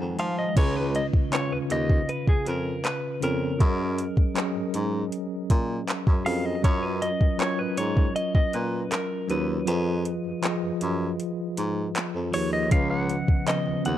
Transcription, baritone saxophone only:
0.00 F2
0.19 F3
0.57 C#2
1.14 D#2
1.52 D#2
1.71 D#2
2.27 F2
2.47 F2
3.23 F2
3.60 F#2
4.17 G#2
4.56 G#2
4.74 G#2
5.50 A#2
6.07 F#2
6.26 F2
6.64 F#2
7.21 G#2
7.59 G#2
7.78 G#2
8.35 A#2
8.54 A#2
9.30 D#2
9.67 F2
10.25 F#2
10.63 F#2
10.82 F#2
11.58 G#2
12.15 F2
12.34 D#2
12.72 C#2
13.28 D#2
13.67 D#2
13.86 D#2

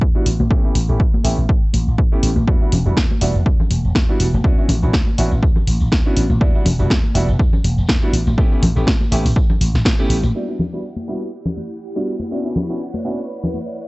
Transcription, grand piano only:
0.15 G3 B3 D4 E4 F#4
0.50 A3 B3 C#4 E4 G4
0.64 A3 B3 C#4 E4 G4
0.89 A3 B3 C#4 E4 G4
1.24 A3 B3 C#4 E4 G4
2.12 A3 B3 C#4 E4 G4
2.47 G3 B3 D4 E4 F#4
2.61 G3 B3 D4 E4 F#4
2.86 G3 B3 D4 E4 F#4
3.21 G3 B3 D4 E4 F#4
4.09 G3 B3 D4 E4 F#4
4.44 B3 C#4 D4 E4 F#4
4.58 B3 C#4 D4 E4 F#4
4.82 B3 C#4 D4 E4 F#4
5.18 B3 C#4 D4 E4 F#4
6.05 B3 C#4 D4 E4 F#4
6.40 G3 B3 D4 E4 F#4
6.54 G3 B3 D4 E4 F#4
6.79 G3 B3 D4 E4 F#4
7.14 G3 B3 D4 E4 F#4
8.02 G3 B3 D4 E4 F#4
8.37 A3 B3 C#4 E4 G4
8.51 A3 B3 C#4 E4 G4
8.76 A3 B3 C#4 E4 G4
9.11 A3 B3 C#4 E4 G4
9.99 A3 B3 C#4 E4 G4
10.35 G3 B3 D4 E4 F#4
10.48 G3 B3 D4 E4 F#4
10.73 G3 B3 D4 E4 F#4
11.08 G3 B3 D4 E4 F#4
11.96 G3 B3 D4 E4 F#4
12.31 B3 C#4 D4 E4 F#4
12.45 B3 C#4 D4 E4 F#4
12.69 B3 C#4 D4 E4 F#4
13.05 B3 C#4 D4 E4 F#4

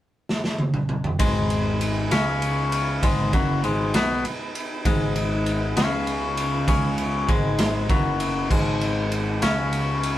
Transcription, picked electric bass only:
1.20 G#1
2.12 C#2
3.03 G#1
3.33 F#1
3.64 G#1
3.95 B1
4.26 muted picked electric bass stroke
4.85 G#1
5.77 C#2
6.68 C#2
7.28 G#1
7.89 F#1
8.51 G#1
9.43 C#2

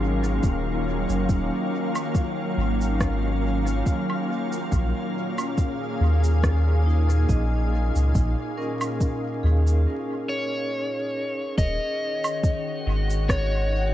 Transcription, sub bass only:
Already playing: G#1
0.44 D#1
1.09 F#1
1.29 D#1
2.57 G#1
4.72 A#1
6.01 D#2
7.29 A#1
7.96 C#2
8.15 A#1
9.44 D#2
11.58 D#1
12.87 G#1

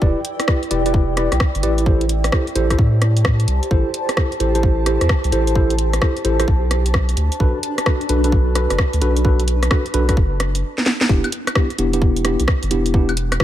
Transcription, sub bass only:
0.02 E1
0.71 E1
1.32 B1
1.55 G1
1.63 A1
2.55 A1
2.79 A2
3.48 C2
3.71 A1
4.40 A1
5.01 E2
5.24 C2
5.32 A1
6.25 A1
6.48 B1
7.17 D2
7.40 B1
8.09 B1
8.70 F#1
8.93 D2
9.02 B1
9.94 B1
10.17 F#1
11.09 E1
11.79 E1
12.40 B1
12.63 G1
12.71 E1

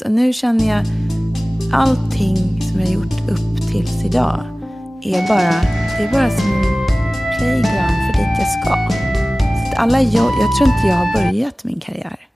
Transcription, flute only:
5.13 F#5
5.63 E5
6.13 D5
6.38 C5
6.89 E5
7.64 A5
8.08 A5
8.15 G5
8.65 F#5
8.90 E5
9.40 G5
10.16 B5
10.66 A5
11.17 G5

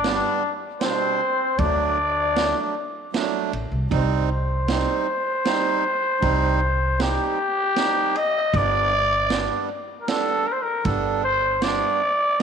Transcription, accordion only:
0.03 G3 B3 D4
0.82 B2 G3 D4
1.59 F#3 A3 D4
2.35 F#3 A3 D4
3.12 F#3 A3 D4
3.90 G3 C4 D#4
4.68 G3 C4 D#4
5.45 G3 C4 D#4
6.20 G3 C4 D#4
6.98 G3 C4 D#4
7.76 G3 C4 D#4
8.54 G3 B3 D4
9.30 G3 B3 D4
10.08 G3 B3 D4
10.84 G3 B3 D4
11.63 G3 B3 D4

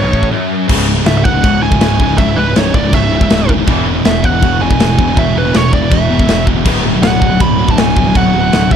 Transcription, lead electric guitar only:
Already playing: C#5
1.07 E5
1.18 E5
1.24 F#5
1.63 G#5
2.18 E5
2.37 B4
2.57 C#5
2.75 D5
2.94 E5
4.06 E5
4.25 F#5
4.62 G#5
5.19 E5
5.38 B4
5.56 C#5
5.73 D5
5.91 E5
7.03 F#5
7.41 B5
7.71 A5
7.78 G#5
8.16 F#5

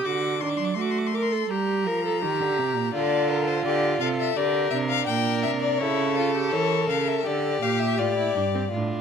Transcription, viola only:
0.05 F#4
0.42 D4
0.78 F#4
1.15 A#4
1.32 A4
1.50 G4
1.87 A#4
2.05 A4
2.23 G4
2.94 F4
4.37 G4
4.74 D4
5.81 E4
6.17 F4
6.35 G4
6.54 A#4
7.25 A4
7.62 G4
7.98 F4
8.17 E4
8.36 D4
8.55 C4
8.73 D4

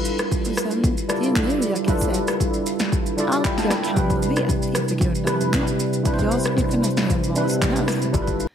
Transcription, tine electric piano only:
Already playing: G3 D4 E4 F4 A4 B4
1.08 G3 D4 E4 F4 A4 D5
1.86 G3 D4 E4 F4 A4 B4
3.17 G3 D4 E4 F4 A4 D5
3.45 E5 G5 B5
3.58 F5 A5
3.71 G5 B5
3.84 E5 G5
3.95 C3 G3 D4 D#4 B4
4.04 E4
5.25 C3 G3 D4 E4 B4
6.04 C3 G3 D4 E4 B4
6.13 C5
7.34 C3 G3 D4 D#4 B4
7.43 E4
8.12 G3 D4 E4 F4 A4 A#4
8.22 B4

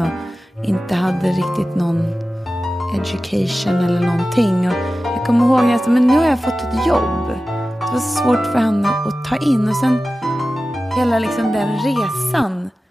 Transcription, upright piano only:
0.03 G3 A#3 D4 G5
0.72 G3 B3 C#4
1.07 G5
1.24 A5
1.41 F3 A3 C4 C6
2.46 A5
2.63 A#5
2.80 C6
2.97 G3 A3 D#4
3.49 G3 A3 D#4
3.67 F4 A4 C5 F5
4.02 G4 G5
4.19 A4 A5
4.69 G3 C4 D4 G4 A#4 D5 G5
5.04 A#4 F5 G5 A#5
5.39 C5 C6
5.57 F#3 G3 B3 C#4 C#5 G5 A5 C#6
6.09 B4 F#5 G5 B5
6.43 A4 E5 F#5 A5
6.77 B4 F#5 G5 B5
6.93 E3 F#3 C#4 C#5 F#5 A5 C#6
7.47 A4 E5 F#5 A5
7.81 C#5 F#5 A5 C#6
8.15 D5 F#5 A5 D6
8.32 F3 A3 B3 E5 E6
8.84 D5 G5 B5 D6
9.71 B5
9.87 D5
10.05 G5
10.22 E3 B3 D4 B5
10.39 C6
10.56 A5
10.74 G5
10.91 B5
11.09 A#5
11.25 E3 A#3 D4 D5
11.44 F#5
11.60 A5
11.78 A#5
11.96 D6

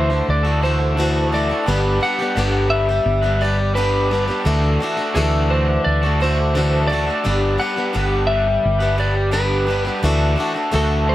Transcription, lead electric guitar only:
Already playing: C5
0.30 D5
0.63 C5
1.34 D5
2.03 F#5
2.70 E5
3.42 D5
3.75 B4
5.15 A4
5.50 C5
5.84 D5
6.22 C5
6.87 D5
7.60 F#5
8.27 E5
9.00 D5
9.33 B4
10.76 A4
11.09 C5

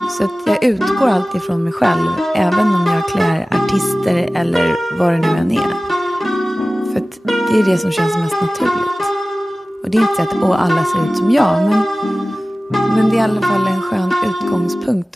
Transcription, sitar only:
Already playing: F4
0.46 D#4
0.81 G4
1.84 F4
2.17 D#4
2.52 F4
2.86 G4
3.20 G#4
3.53 G4
4.55 A#4
5.23 G#4
5.56 G4
5.90 F4
6.20 G4
6.25 F#4
7.28 A#4
7.97 G#4
8.31 G4
8.60 E4
8.65 F4
9.00 G4
9.96 F#4
10.01 G4
10.69 F4
11.37 D#4
11.71 G4
12.74 G4
13.42 F4
14.10 F4

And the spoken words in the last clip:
Så att jag utgår alltid från mig själv, även om jag klär artister eller vad det nu än är. För att det är det som känns mest naturligt. Och det är inte så att åh, alla ser ut som jag, men, men det är i alla fall en skön utgångspunkt.